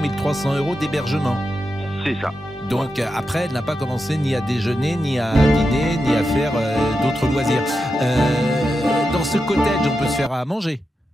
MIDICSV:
0, 0, Header, 1, 11, 480
1, 0, Start_track
1, 0, Tempo, 941915
1, 742, Tempo, 974026
1, 1220, Time_signature, 3, 2, 24, 8
1, 2662, Tempo, 936037
1, 5182, End_track
2, 0, Start_track
2, 0, Title_t, "Grand piano"
2, 0, Program_c, 0, 0
2, 0, Control_c, 0, 64, 127
2, 0, Note_on_c, 0, 79, 24
2, 0, Note_on_c, 0, 91, 26
2, 961, Note_off_c, 0, 79, 0
2, 961, Note_off_c, 0, 91, 0
2, 2670, Control_c, 0, 64, 0
2, 2770, Control_c, 0, 64, 127
2, 2908, Note_on_c, 0, 95, 31
2, 3863, Note_on_c, 0, 91, 24
2, 3869, Note_on_c, 0, 79, 26
2, 4328, Note_off_c, 0, 95, 0
2, 4830, Note_on_c, 0, 86, 36
2, 5182, Note_off_c, 0, 79, 0
2, 5182, Note_off_c, 0, 86, 0
2, 5182, Note_off_c, 0, 91, 0
2, 5182, End_track
3, 0, Start_track
3, 0, Title_t, "Violin section"
3, 0, Program_c, 1, 48
3, 2663, Note_on_c, 1, 81, 31
3, 3141, Note_on_c, 1, 87, 24
3, 5182, Note_off_c, 1, 81, 0
3, 5182, Note_off_c, 1, 87, 0
3, 5182, End_track
4, 0, Start_track
4, 0, Title_t, "Violin section"
4, 0, Program_c, 2, 48
4, 0, Note_on_c, 2, 67, 36
4, 1202, Note_off_c, 2, 67, 0
4, 1222, Note_on_c, 2, 67, 22
4, 2542, Note_off_c, 2, 67, 0
4, 2663, Note_on_c, 2, 77, 42
4, 4087, Note_off_c, 2, 77, 0
4, 4107, Note_on_c, 2, 77, 37
4, 5182, Note_off_c, 2, 77, 0
4, 5182, End_track
5, 0, Start_track
5, 0, Title_t, "Violin section"
5, 0, Program_c, 3, 48
5, 2662, Note_on_c, 3, 69, 55
5, 2774, Note_off_c, 3, 69, 0
5, 2785, Note_on_c, 3, 69, 31
5, 2826, Note_off_c, 3, 69, 0
5, 2910, Note_on_c, 3, 69, 27
5, 2951, Note_off_c, 3, 69, 0
5, 3030, Note_on_c, 3, 69, 41
5, 3138, Note_off_c, 3, 69, 0
5, 3145, Note_on_c, 3, 69, 28
5, 3186, Note_off_c, 3, 69, 0
5, 3266, Note_on_c, 3, 69, 28
5, 3307, Note_off_c, 3, 69, 0
5, 3388, Note_on_c, 3, 69, 40
5, 3498, Note_off_c, 3, 69, 0
5, 3508, Note_on_c, 3, 69, 33
5, 3549, Note_off_c, 3, 69, 0
5, 3627, Note_on_c, 3, 69, 24
5, 3668, Note_off_c, 3, 69, 0
5, 3752, Note_on_c, 3, 69, 41
5, 3861, Note_off_c, 3, 69, 0
5, 3987, Note_on_c, 3, 69, 33
5, 4028, Note_off_c, 3, 69, 0
5, 4103, Note_on_c, 3, 69, 39
5, 4216, Note_off_c, 3, 69, 0
5, 4227, Note_on_c, 3, 69, 27
5, 4268, Note_off_c, 3, 69, 0
5, 4349, Note_on_c, 3, 69, 26
5, 4390, Note_off_c, 3, 69, 0
5, 4469, Note_on_c, 3, 69, 43
5, 4577, Note_off_c, 3, 69, 0
5, 4593, Note_on_c, 3, 69, 33
5, 4634, Note_off_c, 3, 69, 0
5, 4707, Note_on_c, 3, 69, 26
5, 4748, Note_off_c, 3, 69, 0
5, 4820, Note_on_c, 3, 69, 35
5, 4928, Note_off_c, 3, 69, 0
5, 4934, Note_on_c, 3, 69, 35
5, 4975, Note_off_c, 3, 69, 0
5, 5063, Note_on_c, 3, 69, 31
5, 5104, Note_off_c, 3, 69, 0
5, 5182, End_track
6, 0, Start_track
6, 0, Title_t, "Viola section"
6, 0, Program_c, 4, 48
6, 2664, Note_on_c, 4, 62, 58
6, 2775, Note_off_c, 4, 62, 0
6, 2781, Note_on_c, 4, 62, 27
6, 2822, Note_off_c, 4, 62, 0
6, 2905, Note_on_c, 4, 62, 29
6, 2946, Note_off_c, 4, 62, 0
6, 3022, Note_on_c, 4, 62, 45
6, 3134, Note_off_c, 4, 62, 0
6, 3141, Note_on_c, 4, 62, 29
6, 3182, Note_off_c, 4, 62, 0
6, 3262, Note_on_c, 4, 62, 31
6, 3303, Note_off_c, 4, 62, 0
6, 3375, Note_on_c, 4, 62, 41
6, 3491, Note_off_c, 4, 62, 0
6, 3502, Note_on_c, 4, 62, 26
6, 3543, Note_off_c, 4, 62, 0
6, 3620, Note_on_c, 4, 62, 29
6, 3661, Note_off_c, 4, 62, 0
6, 3739, Note_on_c, 4, 62, 40
6, 3855, Note_off_c, 4, 62, 0
6, 3986, Note_on_c, 4, 62, 37
6, 4027, Note_off_c, 4, 62, 0
6, 4098, Note_on_c, 4, 62, 38
6, 4213, Note_off_c, 4, 62, 0
6, 4221, Note_on_c, 4, 62, 24
6, 4262, Note_off_c, 4, 62, 0
6, 4336, Note_on_c, 4, 62, 28
6, 4377, Note_off_c, 4, 62, 0
6, 4449, Note_on_c, 4, 62, 45
6, 4565, Note_off_c, 4, 62, 0
6, 4571, Note_on_c, 4, 62, 27
6, 4612, Note_off_c, 4, 62, 0
6, 4693, Note_on_c, 4, 62, 30
6, 4734, Note_off_c, 4, 62, 0
6, 4813, Note_on_c, 4, 62, 42
6, 4928, Note_off_c, 4, 62, 0
6, 4939, Note_on_c, 4, 62, 28
6, 4980, Note_off_c, 4, 62, 0
6, 5058, Note_on_c, 4, 62, 30
6, 5099, Note_off_c, 4, 62, 0
6, 5182, End_track
7, 0, Start_track
7, 0, Title_t, "Cello section"
7, 0, Program_c, 5, 48
7, 2658, Note_on_c, 5, 50, 54
7, 2804, Note_off_c, 5, 50, 0
7, 2901, Note_on_c, 5, 50, 28
7, 3046, Note_off_c, 5, 50, 0
7, 3143, Note_on_c, 5, 62, 28
7, 3287, Note_off_c, 5, 62, 0
7, 3384, Note_on_c, 5, 50, 44
7, 3529, Note_off_c, 5, 50, 0
7, 3626, Note_on_c, 5, 62, 29
7, 3770, Note_off_c, 5, 62, 0
7, 3865, Note_on_c, 5, 62, 31
7, 4010, Note_off_c, 5, 62, 0
7, 4106, Note_on_c, 5, 50, 43
7, 4249, Note_off_c, 5, 50, 0
7, 4349, Note_on_c, 5, 50, 32
7, 4490, Note_off_c, 5, 50, 0
7, 4585, Note_on_c, 5, 62, 29
7, 4728, Note_off_c, 5, 62, 0
7, 4827, Note_on_c, 5, 50, 44
7, 4969, Note_off_c, 5, 50, 0
7, 5063, Note_on_c, 5, 62, 32
7, 5182, Note_off_c, 5, 62, 0
7, 5182, End_track
8, 0, Start_track
8, 0, Title_t, "Cello section"
8, 0, Program_c, 6, 48
8, 0, Note_on_c, 6, 43, 40
8, 1214, Note_off_c, 6, 43, 0
8, 1220, Note_on_c, 6, 43, 25
8, 2541, Note_off_c, 6, 43, 0
8, 2660, Note_on_c, 6, 38, 51
8, 2773, Note_off_c, 6, 38, 0
8, 2779, Note_on_c, 6, 38, 28
8, 2820, Note_off_c, 6, 38, 0
8, 2898, Note_on_c, 6, 38, 25
8, 2939, Note_off_c, 6, 38, 0
8, 3020, Note_on_c, 6, 38, 37
8, 3061, Note_off_c, 6, 38, 0
8, 3140, Note_on_c, 6, 38, 29
8, 3181, Note_off_c, 6, 38, 0
8, 3260, Note_on_c, 6, 38, 32
8, 3301, Note_off_c, 6, 38, 0
8, 3381, Note_on_c, 6, 38, 37
8, 3422, Note_off_c, 6, 38, 0
8, 3503, Note_on_c, 6, 38, 31
8, 3544, Note_off_c, 6, 38, 0
8, 3621, Note_on_c, 6, 38, 29
8, 3662, Note_off_c, 6, 38, 0
8, 3742, Note_on_c, 6, 38, 37
8, 3784, Note_off_c, 6, 38, 0
8, 3983, Note_on_c, 6, 38, 30
8, 4024, Note_off_c, 6, 38, 0
8, 4103, Note_on_c, 6, 38, 47
8, 4144, Note_off_c, 6, 38, 0
8, 4222, Note_on_c, 6, 38, 32
8, 4263, Note_off_c, 6, 38, 0
8, 4337, Note_on_c, 6, 38, 26
8, 4379, Note_off_c, 6, 38, 0
8, 4456, Note_on_c, 6, 38, 41
8, 4497, Note_off_c, 6, 38, 0
8, 4577, Note_on_c, 6, 38, 34
8, 4619, Note_off_c, 6, 38, 0
8, 4697, Note_on_c, 6, 38, 34
8, 4738, Note_off_c, 6, 38, 0
8, 4817, Note_on_c, 6, 38, 39
8, 4858, Note_off_c, 6, 38, 0
8, 4938, Note_on_c, 6, 38, 32
8, 4979, Note_off_c, 6, 38, 0
8, 5058, Note_on_c, 6, 38, 33
8, 5099, Note_off_c, 6, 38, 0
8, 5182, End_track
9, 0, Start_track
9, 0, Title_t, "Double bass section"
9, 0, Program_c, 7, 48
9, 0, Note_on_c, 7, 31, 39
9, 1218, Note_off_c, 7, 31, 0
9, 1223, Note_on_c, 7, 31, 25
9, 2543, Note_off_c, 7, 31, 0
9, 2660, Note_on_c, 7, 38, 58
9, 2773, Note_off_c, 7, 38, 0
9, 2903, Note_on_c, 7, 38, 27
9, 2944, Note_off_c, 7, 38, 0
9, 3141, Note_on_c, 7, 38, 33
9, 3182, Note_off_c, 7, 38, 0
9, 3383, Note_on_c, 7, 38, 39
9, 3424, Note_off_c, 7, 38, 0
9, 3625, Note_on_c, 7, 38, 29
9, 3666, Note_off_c, 7, 38, 0
9, 4103, Note_on_c, 7, 38, 44
9, 4144, Note_off_c, 7, 38, 0
9, 4344, Note_on_c, 7, 38, 28
9, 4385, Note_off_c, 7, 38, 0
9, 4586, Note_on_c, 7, 38, 31
9, 4627, Note_off_c, 7, 38, 0
9, 4822, Note_on_c, 7, 38, 41
9, 4863, Note_off_c, 7, 38, 0
9, 5062, Note_on_c, 7, 38, 29
9, 5103, Note_off_c, 7, 38, 0
9, 5182, End_track
10, 0, Start_track
10, 0, Title_t, "Impact"
10, 0, Program_c, 8, 103
10, 2661, Note_on_c, 8, 60, 39
10, 4107, Note_off_c, 8, 60, 0
10, 5182, End_track
11, 0, Start_track
11, 0, Title_t, "Taiko and cinematic ensemble drums"
11, 2662, Note_on_c, 9, 41, 44
11, 2713, Note_off_c, 9, 41, 0
11, 3384, Note_on_c, 9, 41, 26
11, 3435, Note_off_c, 9, 41, 0
11, 5182, End_track
0, 0, End_of_file